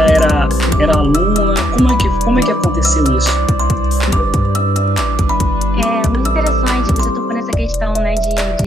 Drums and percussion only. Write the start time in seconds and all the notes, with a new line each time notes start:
0.08 kick, closed hi-hat
0.15 closed hi-hat
0.22 closed hi-hat
0.30 kick, closed hi-hat
0.51 cross-stick, open hi-hat
0.61 clap
0.72 kick, closed hi-hat
0.93 kick, closed hi-hat
1.15 closed hi-hat
1.36 closed hi-hat
1.57 clap, closed hi-hat
1.78 kick, closed hi-hat
2.00 kick, closed hi-hat
2.21 closed hi-hat
2.42 closed hi-hat
2.64 kick, closed hi-hat
2.85 closed hi-hat
3.06 closed hi-hat
3.27 clap, closed hi-hat
3.49 kick, closed hi-hat
3.70 kick, closed hi-hat
3.91 open hi-hat
4.02 clap
4.12 kick, closed hi-hat
4.34 kick, closed hi-hat
4.55 closed hi-hat
4.76 closed hi-hat
4.98 clap, closed hi-hat
5.19 kick, closed hi-hat
5.40 kick, closed hi-hat
5.61 closed hi-hat
5.83 closed hi-hat
6.04 kick, closed hi-hat
6.15 cross-stick
6.25 closed hi-hat
6.47 closed hi-hat
6.68 clap, closed hi-hat
6.89 kick, closed hi-hat
6.96 closed hi-hat
7.03 closed hi-hat
7.53 kick, closed hi-hat
7.74 closed hi-hat
7.95 closed hi-hat
8.17 closed hi-hat
8.24 closed hi-hat
8.31 closed hi-hat
8.38 clap, closed hi-hat
8.59 kick, closed hi-hat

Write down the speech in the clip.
era era aluna, como é que como é que aconteceu isso? É muito interessante, você tocou nessa questão, né, de, de